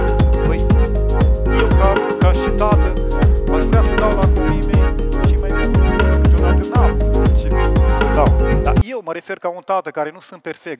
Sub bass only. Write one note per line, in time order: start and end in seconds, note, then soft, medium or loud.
0.00 0.54 G#1 loud
0.58 0.68 G#1 loud
0.70 1.92 G#1 medium
2.47 2.67 D#1 medium
2.72 4.70 D#1 medium
4.74 5.96 D#1 medium
5.99 6.59 C#2 medium
6.75 8.60 G#1 loud
8.65 8.74 G#1 loud
8.77 8.81 G#1 medium